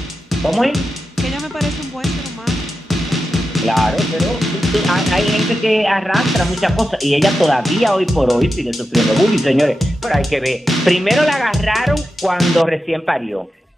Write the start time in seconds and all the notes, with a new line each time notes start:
0.10 closed hi-hat
0.31 kick, snare, closed hi-hat
0.53 closed hi-hat
0.64 cross-stick
0.75 kick, snare, closed hi-hat
0.96 closed hi-hat
1.18 kick, snare, closed hi-hat
1.39 closed hi-hat
1.51 cross-stick
1.61 kick, snare, closed hi-hat
1.83 closed hi-hat
2.04 kick, snare, closed hi-hat
2.26 closed hi-hat
2.47 kick, snare, closed hi-hat
2.69 closed hi-hat
2.90 kick, snare, closed hi-hat
3.12 snare, closed hi-hat
3.34 kick, snare, closed hi-hat
3.55 snare, closed hi-hat
3.77 kick, snare, closed hi-hat
3.98 snare, closed hi-hat
4.20 kick, snare, closed hi-hat
4.42 snare, closed hi-hat
4.63 kick, snare, closed hi-hat
4.74 snare
4.85 snare, closed hi-hat
4.96 snare
5.06 kick, snare, closed hi-hat
5.18 snare
5.28 snare, closed hi-hat
5.39 snare
6.14 snare
6.26 snare
6.36 kick, closed hi-hat, crash
6.57 cross-stick, closed hi-hat
6.69 kick
6.79 closed hi-hat
7.00 open hi-hat
7.22 cross-stick, snare, closed hi-hat
7.44 closed hi-hat
7.65 snare, closed hi-hat
7.77 cross-stick
7.87 closed hi-hat
8.08 kick, closed hi-hat
8.30 cross-stick, closed hi-hat
8.41 kick
8.52 closed hi-hat
8.73 open hi-hat
8.95 snare, closed hi-hat
9.16 cross-stick, snare, closed hi-hat
9.28 cross-stick
9.38 closed hi-hat
9.60 cross-stick, closed hi-hat
9.81 kick, closed hi-hat
10.03 cross-stick, closed hi-hat
10.14 kick
10.24 closed hi-hat
10.46 open hi-hat
10.67 cross-stick, snare, closed hi-hat
10.89 closed hi-hat
11.11 snare, closed hi-hat
11.22 cross-stick
11.32 closed hi-hat
11.54 kick, closed hi-hat
11.75 cross-stick, closed hi-hat
11.87 kick
11.97 closed hi-hat
12.19 open hi-hat
12.40 snare, closed hi-hat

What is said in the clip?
¿Cómo es? Que ella me parece un buen ser humano. Me parece una persona Claro, muy, pero muy tú- hay, gente que arrastra muchas cosas y ella todavía hoy por hoy sigue sufriendo bullying, señores. Pero hay que ver. Primero la agarraron cuando recién parió.